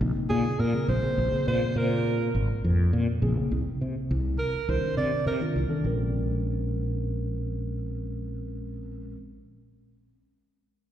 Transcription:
0.01 fretless electric bass A#1, tine electric piano C#3 A#3 C4 D#4
0.16 muted fretless electric bass stroke
0.30 fretless electric bass A#2, alto saxophone G#4
0.59 fretless electric bass A#2, alto saxophone A#4
0.74 tine electric piano C#3 A#3 C4 G#4, muted fretless electric bass stroke
0.88 fretless electric bass A#1, alto saxophone C5
1.02 tine electric piano C#3 A#3 C4 G#4, muted fretless electric bass stroke
1.18 fretless electric bass A#1
1.31 tine electric piano C#3 A#3 C4 G#4, muted fretless electric bass stroke
1.47 fretless electric bass A#2, alto saxophone C5
1.62 muted fretless electric bass stroke
1.76 fretless electric bass A#2, alto saxophone A#4
2.35 fretless electric bass G#1
2.50 muted fretless electric bass stroke
2.64 fretless electric bass F2
2.93 fretless electric bass A#2
3.22 fretless electric bass A#1, tine electric piano C#3 A#3 C4 G#4
3.36 tine electric piano C#3 A#3 C4 G#4
3.51 fretless electric bass C2
3.67 muted fretless electric bass stroke
3.81 fretless electric bass C3
4.11 fretless electric bass C2
4.39 alto saxophone A#4
4.54 muted fretless electric bass stroke
4.68 fretless electric bass C2, tine electric piano D#3 C4 D4 A#4, alto saxophone C5
4.97 fretless electric bass C3, alto saxophone D5
5.26 fretless electric bass C3, alto saxophone A#4
5.41 tine electric piano D#3 C4 D4 F4, muted fretless electric bass stroke
5.56 fretless electric bass C2
5.69 tine electric piano D#3 C4 D4 A4, muted fretless electric bass stroke
5.83 fretless electric bass A#1, tine electric piano G#3 C4 C#4 A#4

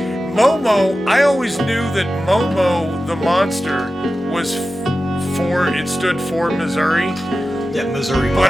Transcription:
Already playing: felt piano E2 F#3 B3 E4 F#4 G#4 A#4 B4 C#5 E5, clean electric guitar F#3 E4 G#4
0.34 felt piano G#4, clean electric guitar G#4
0.73 felt piano F#4
0.77 felt piano F#3 B3 E4 G#4, clean electric guitar B3
1.13 felt piano G#4
1.55 felt piano C#5
1.59 felt piano F#1 F#2 F#3 A#3 C#4 A#4, clean electric guitar A#3 F#4
1.99 clean electric guitar C#4
2.39 felt piano F#3 A#3 C#4 D#4 C#5, clean electric guitar F#4
3.21 felt piano F#3 A#3 C#4 A#4, clean electric guitar C#4
3.65 clean electric guitar F#4
4.02 felt piano F#3 A#3 C#4 G#4 A#4, clean electric guitar A#3
4.44 felt piano A#4
4.86 felt piano F#1 F#2 F#3 A#3 C#4 F#4, clean electric guitar F#4
4.90 felt piano C#4
5.26 clean electric guitar C#4, felt piano G#4
5.66 felt piano F#3 A#3 C#4 A#4, clean electric guitar F#4
6.08 felt piano B4
6.48 felt piano F#3 A#3 C#4 A#4, clean electric guitar C#4
6.52 felt piano A#4
6.91 clean electric guitar F#4
7.32 felt piano F#3 G#3 A#3 C#4 F#4 G#4, clean electric guitar A#3
7.74 felt piano A#3 A#4
8.14 upright bass F#1, felt piano F#1 F#2 F#3 A#3 C#4 F#4 A#4 C#5, clean electric guitar A#3 F#4, cello C#4, analog synth pad A#4 F#5 C#6

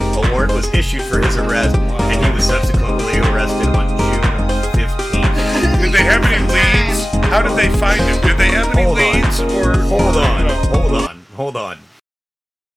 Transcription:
Already playing: analog synth pad D#5 F5 G5 C6, string machine D#6
0.00 fm bass F1, tine electric piano G#3 C4 D#4 G4, hollow-body jazz guitar A#4
0.13 closed hi-hat, cabasa
0.24 kick, clap, closed hi-hat, cabasa
0.38 fm bass F1, tine electric piano G#3 C4 D#4 G#4, cabasa
0.49 hollow-body jazz guitar C5, open hi-hat
0.63 hollow-body jazz guitar G#4, closed hi-hat, cabasa
0.74 fm bass F1, kick, closed hi-hat, cabasa
0.88 cabasa
0.99 hollow-body jazz guitar G4, open hi-hat
1.13 fm bass F1, tine electric piano G#3 C4 D#4 G4, closed hi-hat, cabasa
1.24 kick, clap, closed hi-hat, cabasa
1.38 tine electric piano G#3 C4 D#4 G#4, cabasa
1.49 open hi-hat
1.63 fm bass C2, closed hi-hat, cabasa
1.74 tine electric piano G#3 C4 D#4 G4, hollow-body jazz guitar G4, kick, closed hi-hat, cabasa
1.88 cabasa
1.99 fm bass F1, tine electric piano G#3 C4 D#4 G4, hollow-body jazz guitar A#4, open hi-hat
2.13 closed hi-hat, cabasa
2.24 kick, clap, closed hi-hat, cabasa
2.38 fm bass F1, tine electric piano G#3 C4 D#4 G4, clap, cabasa
2.49 hollow-body jazz guitar C5, open hi-hat
2.63 kick, closed hi-hat, cabasa
2.74 fm bass F1, kick, closed hi-hat, cabasa
2.88 tine electric piano G#3 C4 D#4 G4, cabasa
2.99 hollow-body jazz guitar G#4, open hi-hat
3.13 fm bass F1, tine electric piano G#3 C4 D#4 G#4, closed hi-hat, cabasa
3.24 tine electric piano G#3 C4 D#4 G4, kick, clap, closed hi-hat, cabasa
3.38 cabasa
3.49 tine electric piano G#3 C4 D#4 G4, open hi-hat
3.63 fm bass C2, closed hi-hat, cabasa
3.74 tine electric piano G#3 C4 D#4 G4, hollow-body jazz guitar G4, kick, closed hi-hat, cabasa
3.88 cabasa
3.99 fm bass F1, tine electric piano G#3 C4 D#4 G4, hollow-body jazz guitar A#4, open hi-hat
4.13 closed hi-hat, cabasa
4.24 kick, clap, closed hi-hat, cabasa
4.38 fm bass F1, tine electric piano G#3 C4 D#4 G#4, cabasa
4.49 hollow-body jazz guitar C5, open hi-hat
4.63 hollow-body jazz guitar G#4, closed hi-hat, cabasa
4.74 fm bass F1, kick, closed hi-hat, cabasa
4.88 cabasa
4.99 hollow-body jazz guitar G4, open hi-hat
5.13 fm bass F1, tine electric piano G#3 C4 D#4 G4, closed hi-hat, cabasa
5.24 kick, clap, closed hi-hat, cabasa
5.38 tine electric piano G#3 C4 D#4 G#4, cabasa
5.49 open hi-hat
5.63 fm bass C2, closed hi-hat, cabasa
5.74 tine electric piano G#3 C4 D#4 G4, hollow-body jazz guitar G4, kick, closed hi-hat, cabasa
5.88 cabasa
5.99 fm bass F1, tine electric piano G#3 C4 D#4 G4, hollow-body jazz guitar A#4, open hi-hat
6.13 closed hi-hat, cabasa
6.24 kick, clap, closed hi-hat, cabasa
6.38 fm bass F1, tine electric piano G#3 C4 D#4 G4, clap, cabasa
6.49 hollow-body jazz guitar C5, open hi-hat
6.63 kick, closed hi-hat, cabasa
6.74 fm bass F1, hollow-body jazz guitar G#4, kick, closed hi-hat, cabasa
6.88 tine electric piano G#3 C4 D#4 G4, cabasa
6.99 open hi-hat
7.13 fm bass F1, tine electric piano G#3 C4 D#4 G#4, closed hi-hat, cabasa
7.24 tine electric piano G#3 C4 D#4 G4, hollow-body jazz guitar G#4, kick, clap, closed hi-hat, cabasa
7.38 cabasa
7.49 tine electric piano G#3 C4 D#4 G4, open hi-hat
7.63 fm bass D#1, closed hi-hat, cabasa
7.74 tine electric piano A#3 C#4 F4 G#4, analog synth pad C#4 G#4 A#5, hollow-body jazz guitar G#4, string machine D#6, kick, closed hi-hat, cabasa
7.88 cabasa
7.99 fm bass D#1, tine electric piano A#3 C#4 F4 G#4, hollow-body jazz guitar C5, open hi-hat
8.13 closed hi-hat, cabasa
8.24 kick, clap, closed hi-hat, cabasa
8.38 fm bass D#1, tine electric piano A#3 C#4 F4 A#4, cabasa
8.49 hollow-body jazz guitar C#5, open hi-hat
8.63 hollow-body jazz guitar A#4, closed hi-hat, cabasa
8.74 fm bass D#1, kick, closed hi-hat, cabasa
8.88 cabasa
8.99 hollow-body jazz guitar G#4, open hi-hat
9.13 fm bass D#1, tine electric piano A#3 C#4 F4 G#4, closed hi-hat, cabasa
9.24 kick, clap, closed hi-hat, cabasa
9.38 tine electric piano A#3 C#4 F4 A#4, cabasa
9.49 open hi-hat
9.63 fm bass A#1, closed hi-hat, cabasa
9.74 tine electric piano A#3 C#4 F4 G#4, hollow-body jazz guitar G#4, kick, closed hi-hat, cabasa
9.88 cabasa
9.99 fm bass D#1, tine electric piano A#3 C#4 F4 G#4, hollow-body jazz guitar A#4, open hi-hat
10.13 closed hi-hat, cabasa
10.24 kick, clap, closed hi-hat, cabasa
10.38 fm bass D#1, tine electric piano A#3 C#4 F4 G#4, clap, cabasa
10.49 hollow-body jazz guitar C5, open hi-hat
10.63 kick, closed hi-hat, cabasa
10.74 fm bass D#1, hollow-body jazz guitar C#5, kick, closed hi-hat, cabasa
10.88 tine electric piano A#3 C#4 F4 G#4, cabasa
10.99 hollow-body jazz guitar D#5, open hi-hat

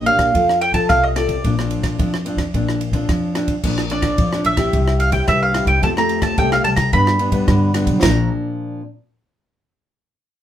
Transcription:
Already playing: upright bass A#1, nylon-string guitar A#2
0.06 nylon-string guitar A#3 D4 G4, mandolin F5, ride
0.17 upright bass A#1, kick, cross-stick, ride
0.34 upright bass F2, nylon-string guitar F3 C4 F4 A4, kick, ride
0.49 cross-stick
0.61 mandolin G5, ride
0.72 upright bass F3, nylon-string guitar C4 F4 A4, mandolin A5, kick, ride
0.89 upright bass C2, nylon-string guitar C3, mandolin F5, kick, cross-stick, ride
1.04 mandolin D#5
1.16 nylon-string guitar C4 F4 A4, mandolin D5, cross-stick, ride
1.29 kick, ride
1.44 upright bass A#1, nylon-string guitar A#2 F3 C4 D4, kick, ride
1.59 nylon-string guitar F3 C4 D4, cross-stick
1.71 ride
1.82 upright bass A#1, kick, cross-stick, ride
1.98 upright bass F2, nylon-string guitar F3 C4 D4, kick, ride
2.14 cross-stick
2.25 nylon-string guitar F3 C4 D4, ride
2.36 upright bass F2, kick, cross-stick, ride
2.54 upright bass A#1, nylon-string guitar A#2 F3 C4 D4, kick, ride
2.69 cross-stick
2.81 ride
2.91 upright bass A#2, nylon-string guitar F3 C4 D4, kick, ride
3.09 upright bass F2, nylon-string guitar F3, kick, cross-stick, ride
3.35 nylon-string guitar F3 C4 D4, cross-stick, ride
3.48 kick, ride
3.63 upright bass A#1, nylon-string guitar A#2 F3 C4 D4, kick, crash
3.78 cross-stick
3.90 nylon-string guitar F3 C4 D4, mandolin D5, ride
4.02 kick, cross-stick, ride
4.18 upright bass F2, nylon-string guitar F3, kick, ride
4.33 nylon-string guitar F3 C4 D4, cross-stick
4.44 upright bass A#1, mandolin E5, ride
4.57 nylon-string guitar C4 E4 G4, kick, cross-stick, ride
4.73 upright bass C2, nylon-string guitar C3, kick, ride
4.88 cross-stick
5.00 mandolin F5, ride
5.12 nylon-string guitar C4 E4 G4, mandolin G5, kick, ride
5.28 upright bass C2, nylon-string guitar G2, mandolin E5, kick, cross-stick, ride
5.43 mandolin F5
5.54 nylon-string guitar C4 E4 G4, cross-stick, ride
5.65 upright bass C2, mandolin G5, kick, ride
5.82 upright bass F2, nylon-string guitar F3 A3 C4 G4, mandolin A5, kick, ride
5.97 nylon-string guitar A3 C4 G4, mandolin A#5, cross-stick
6.09 ride
6.22 mandolin A5, kick, cross-stick, ride
6.38 upright bass C2, nylon-string guitar C3 A3 C4 G4, mandolin G5, kick, ride
6.52 mandolin F5, cross-stick
6.64 upright bass C2, mandolin A5, ride
6.76 mandolin A#5, kick, cross-stick, ride
6.93 nylon-string guitar G2 G3 B3 D4, upright bass G2, mandolin B5, kick, ride
7.07 cross-stick
7.19 nylon-string guitar G3 B3 D4, ride
7.32 nylon-string guitar G3 B3 D4, kick, ride
7.48 upright bass G2, nylon-string guitar D3, kick, cross-stick, ride
7.74 nylon-string guitar G3 B3 D4, cross-stick, ride
7.85 upright bass B1, kick, ride
8.02 upright bass A#1, nylon-string guitar A#2 F3 C4 D4, mandolin A#5, kick, snare, ride bell

